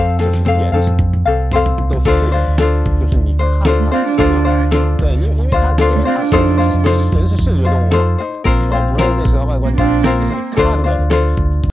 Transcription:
Already playing: fingered electric bass F2, ukulele C4 A4 C5 F5
0.08 shaker
0.19 ukulele C4 A4 F5, snare
0.33 snare, shaker
0.45 ukulele C4 A4 C5 F5, high tom, shaker
0.61 shaker
0.72 fingered electric bass F2, ukulele C4 A4 F5, shaker
0.87 mid tom, shaker
0.99 kick, mid tom, shaker
1.13 mid tom, shaker
1.25 fingered electric bass C2, ukulele C4 A4 F5, shaker
1.40 shaker
1.52 ukulele C4 A4 C5, mid tom, shaker
1.56 ukulele F5
1.66 floor tom, shaker
1.78 fingered electric bass C2, floor tom
1.93 floor tom, shaker
2.05 fingered electric bass D2, ukulele D4 F4 A4 C5, kick, crash, shaker
2.20 snare
2.32 ukulele D4 F4 C5, shaker
2.46 fingered electric bass D2, shaker
2.58 ukulele D4 F4 A4 C5, snare, shaker
2.85 fingered electric bass D2, kick, shaker
3.00 shaker
3.12 fingered electric bass D2, kick, shaker
3.38 ukulele C5, shaker
3.42 ukulele D4
3.53 shaker
3.65 ukulele D4 F4 A4 C5, snare, shaker
3.79 cello A3
3.92 cello C4, ukulele D4 F4 C5, shaker
4.07 cello D4, shaker
4.18 fingered electric bass D2, ukulele D4 F4 A4 C5, kick, shaker
4.34 snare
4.45 ukulele D4 F4 C5, shaker
4.61 shaker
4.71 ukulele D4 F4 A4 C5, snare, shaker
4.99 fingered electric bass D2, kick, shaker
5.14 shaker
5.25 shaker
5.51 fingered electric bass D2, ukulele F4 C5, kick, shaker
5.55 ukulele D4
5.67 shaker
5.78 ukulele D4 F4 A4 C5, snare, shaker
5.95 cello A3
6.05 cello C4, ukulele D4 F4 C5, shaker
6.20 cello D4, shaker
6.32 fingered electric bass F2, ukulele D#4 F4 A4 C5, kick, shaker
6.48 snare
6.58 ukulele D#4 F4 C5, shaker
6.73 fingered electric bass F2, shaker
6.84 ukulele D#4 F4 A4 C5, snare, shaker
7.12 fingered electric bass F2, kick, shaker
7.27 shaker
7.39 fingered electric bass F2, kick, shaker
7.65 ukulele D#4 F4 C5, shaker
7.80 shaker
7.91 ukulele D#4 F4 A4 C5, snare, shaker
8.18 ukulele D#4 C5, shaker
8.34 shaker
8.44 fingered electric bass A#1, ukulele C4 F4 A#4 C5, kick, shaker
8.61 snare
8.72 ukulele C4 F4 C5, shaker
8.87 shaker
8.98 ukulele C4 F4 A#4 C5, snare, shaker
9.25 fingered electric bass A#1, kick, shaker
9.40 shaker
9.52 shaker
9.65 cello A#3
9.76 fingered electric bass A#1, cello D4, ukulele F4 C5, kick, shaker
9.81 ukulele C4
9.93 shaker
10.03 cello C4, ukulele C4 F4 A#4 C5, snare, shaker
10.18 cello A#3
10.30 ukulele C4 C5, shaker
10.46 shaker
10.57 fingered electric bass D2, ukulele D4 F4 A4 C5, kick, shaker
10.73 snare
10.84 ukulele D4 F4 C5, shaker
10.99 fingered electric bass D2, shaker
11.10 ukulele D4 F4 A4 C5, snare, shaker
11.37 fingered electric bass D2, kick, shaker
11.51 shaker
11.64 fingered electric bass D2, kick, shaker

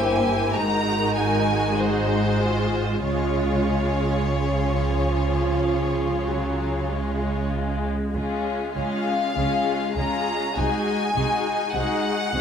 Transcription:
Already playing: double bass section G1, cello section G2, viola section A#3 E4, violin section G4 C5 G#5
0.56 double bass section G#1, cello section G#2, viola section G#3 D#4, violin section F#4 A#4 A#5
1.16 violin section G#5
1.78 viola section D#4, violin section G#4 C5
2.39 viola section F4
3.04 double bass section C#2, cello section C#3, viola section G#3 F4, violin section F4 G#4 C#5
4.35 viola section F3
6.26 viola section F#3
6.89 viola section G#3
8.14 double bass section C#2, cello section C#3, viola section G#3 C#4, violin section F4 G#4
8.75 double bass section C#2, cello section C#3, viola section G#3 C#4, violin section F4 G#4 F5
9.36 double bass section C#2, cello section C#3, viola section G#3 C#4, violin section F4 G#4
9.96 double bass section C#2, cello section C#3, viola section G#3 C#4, violin section F4 G#4 A#5
10.54 double bass section C2, cello section C3, viola section G#3 D#4, violin section F#4 G#4 G#5
11.14 double bass section C2, cello section C3, viola section G#3 D#4, violin section F#4 G#4
11.73 double bass section C2, cello section C3, viola section G#3 D#4, violin section F#4 G#4 F#5
12.33 double bass section C2, cello section C3, viola section G#3 D#4, violin section F#4 G#4

